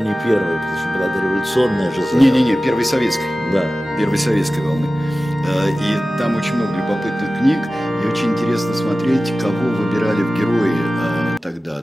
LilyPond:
<<
  \new Staff \with { instrumentName = "Pipe organ" } { \time 4/4 \key ees \major \tempo 4 = 63 g'4. aes'8 bes'4 c''4 | bes'4 bes'4 ees''4 g'4 | f'4. g'8 f'4 g'4 | }
  \new Staff \with { instrumentName = "Pipe organ" } { \clef bass \time 4/4 \key ees \major <ees,, ees, ees bes>1 | <d,, d, f bes>2 <ees,, ees, g bes>2 | <bes,, bes, f bes d'>1 | }
>>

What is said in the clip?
не первой, потому что была дореволюционная ЖЗЛ. Не-не-не, первой советской. Да. Первой советской волны. Э, и там очень много любопытных книг, и очень интересно смотреть, кого выбирали в герои э, тогда,